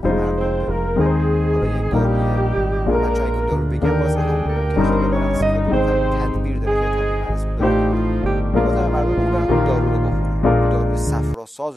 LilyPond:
<<
  \new Staff \with { instrumentName = "Alto saxophone" } { \time 6/8 \key ees \major \tempo 4. = 64 r8 c''8 bes'8 aes'4. | g'4. bes'4 r8 | bes'8 aes'8 bes'4 des''8 ees''8 | c''4 r8 aes'4 r8 |
g'8 f'8 g'8 f'4.~ | f'2 r4 | }
  \new Staff \with { instrumentName = "Horn section" } { \time 6/8 \key ees \major << { r8 <c' c''>8 <bes bes'>8 <aes aes'>4. | <g g'>4. <bes bes'>4 r8 | <g' bes'>8 <aes aes'>8 <bes bes'>8 <c' c''>8 <des' des''>8 <ees' ees''>8 | <c' c''>4 r8 <aes aes'>4 r8 |
<g g'>8 <f f'>8 <g g'>8 <f f'>4.~ | <f f'>2 r4 | } \\ { r4. <c' ees'>4. | <bes ees'>4. <d' f'>4. | <d' g''>4. ees'4. | <ees' g'>4. <c' ees'>4. |
<c' ees'>4. <aes d'>4.~ | <aes d'>2 r4 | } >> }
  \new Staff \with { instrumentName = "Grand piano" } { \time 6/8 \key ees \major <g aes ees' f' c''>4. <aes c' ees' bes' c''>4. | <g bes ees' bes'>4. <aes d' f' aes' bes'>4. | <bes d' a' bes'>4. <g des' ees' bes'>4. | <aes ees' c'' g''>2. |
<a ees' f' c''>4. <aes d' f' bes'>4. | <ees bes g' bes'>4. <aes d' f' bes'>4. | }
  \new Staff \with { instrumentName = "Grand piano" } { \clef bass \time 6/8 \key ees \major r4. ees4. | bes,4. bes,4. | d4. g,4. | c4. r4. |
a,4. bes4. | bes,4. bes,4. | }
  \new Staff \with { instrumentName = "Fingered electric bass" } { \clef bass \time 6/8 \key ees \major f,,4 f,,8 ees,4 a,,8 | bes,,4 aes,,8 bes,,4 d,8 | ees,4 d,8 g,,4 g,,8 | aes,,4 g,,4. aes,,8 |
a,,4 g,,8 bes,,4 a,,8 | bes,,4 aes,,8 bes,,4 d,8 | }
>>